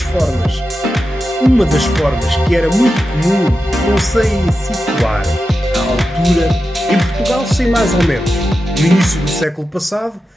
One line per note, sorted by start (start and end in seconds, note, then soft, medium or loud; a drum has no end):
0.00 0.16 D2 medium
0.00 9.44 G4 medium
0.00 9.44 C5 medium
0.00 9.44 F5 medium
0.00 0.45 A5 medium
0.20 0.30 F2 medium
0.20 kick medium
0.20 open hi-hat medium
0.34 0.42 F2 loud
0.45 kick loud
0.70 open hi-hat medium
0.84 0.96 G3 loud
0.84 0.96 A#3 medium
0.84 0.96 C4 medium
0.84 0.96 D#4 medium
0.84 0.96 A4 loud
0.95 kick loud
0.95 clap loud
1.12 5.49 A#5 medium
1.21 open hi-hat medium
1.46 1.80 C2 loud
1.46 kick loud
1.71 1.92 G3 medium
1.71 1.92 A#3 medium
1.71 1.92 C4 medium
1.71 1.93 D#4 medium
1.71 1.93 G4 medium
1.71 open hi-hat medium
1.85 2.17 C2 medium
1.96 kick loud
1.96 clap loud
2.21 2.32 D#2 medium
2.21 open hi-hat medium
2.35 2.44 D#2 loud
2.47 kick loud
2.72 open hi-hat loud
2.85 2.97 G3 medium
2.85 2.98 A#3 medium
2.85 2.98 C4 medium
2.85 2.98 D#4 medium
2.85 2.98 A4 loud
2.97 kick loud
2.97 clap loud
3.22 open hi-hat medium
3.48 3.81 C2 medium
3.48 kick loud
3.72 3.94 G3 medium
3.72 3.94 A#3 medium
3.72 3.94 C4 medium
3.72 3.94 D#4 medium
3.72 3.94 G4 medium
3.72 open hi-hat medium
3.86 4.19 C2 medium
3.98 kick loud
3.98 clap loud
4.23 4.34 D#2 medium
4.23 kick medium
4.23 open hi-hat medium
4.37 4.46 D#2 loud
4.48 kick loud
4.74 open hi-hat loud
4.87 4.99 G3 medium
4.87 4.99 A#3 medium
4.87 4.99 C4 medium
4.87 4.99 D#4 medium
4.87 5.00 A4 loud
4.99 kick loud
4.99 clap loud
5.13 5.21 G1 medium
5.24 5.35 D#2 medium
5.24 open hi-hat medium
5.49 5.83 G1 medium
5.49 9.44 G3 medium
5.49 9.44 D4 medium
5.49 9.44 F4 medium
5.49 9.44 A#4 medium
5.49 kick loud
5.49 shekere soft
5.63 5.78 C5 medium
5.63 shekere soft
5.74 5.96 F3 medium
5.74 5.96 G3 medium
5.74 5.96 A#3 medium
5.74 5.96 D4 medium
5.74 5.96 F4 medium
5.74 open hi-hat loud
5.74 shekere medium
5.88 6.21 G1 medium
5.88 shekere soft
5.99 6.50 F5 medium
5.99 kick loud
5.99 clap loud
5.99 shekere soft
6.14 shekere soft
6.25 6.35 A#1 medium
6.25 open hi-hat medium
6.25 shekere medium
6.39 6.47 A#1 loud
6.39 shekere soft
6.50 kick loud
6.50 shekere medium
6.63 shekere soft
6.75 6.84 F5 medium
6.75 open hi-hat loud
6.75 shekere medium
6.89 7.01 F3 loud
6.89 7.01 G3 medium
6.89 7.01 A#3 medium
6.89 7.01 D4 medium
6.89 7.01 G4 loud
6.89 6.96 F5 medium
6.89 shekere soft
6.99 9.44 A5 medium
6.99 kick loud
6.99 clap loud
6.99 shekere soft
7.14 7.30 D5 medium
7.14 shekere soft
7.25 open hi-hat medium
7.25 shekere medium
7.39 shekere soft
7.51 7.85 G1 loud
7.51 kick loud
7.51 shekere medium
7.64 7.80 A#4 medium
7.64 shekere soft
7.75 7.97 F3 medium
7.75 7.97 G3 medium
7.75 7.97 A#3 medium
7.75 7.98 D4 medium
7.75 7.98 F4 medium
7.75 open hi-hat loud
7.75 shekere loud
7.90 8.22 G1 medium
7.90 shekere soft
8.01 8.52 F4 medium
8.01 kick loud
8.01 clap loud
8.01 shekere medium
8.15 shekere soft
8.26 8.37 A#1 medium
8.26 kick medium
8.26 open hi-hat medium
8.26 shekere medium
8.40 8.49 A#1 loud
8.40 shekere soft
8.52 kick loud
8.52 shekere soft
8.66 shekere soft
8.77 open hi-hat loud
8.77 shekere medium
8.90 9.02 F3 medium
8.90 9.03 G3 medium
8.90 9.03 A#3 medium
8.90 9.03 D4 medium
8.90 9.03 G4 loud
8.90 shekere soft
9.02 kick loud
9.02 clap loud
9.02 shekere medium
9.16 shekere soft
9.27 open hi-hat medium
9.27 shekere medium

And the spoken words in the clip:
formas. Uma das formas que era muito comum, não sei situar à altura, em Portugal sei mais ou menos, no início do século passado,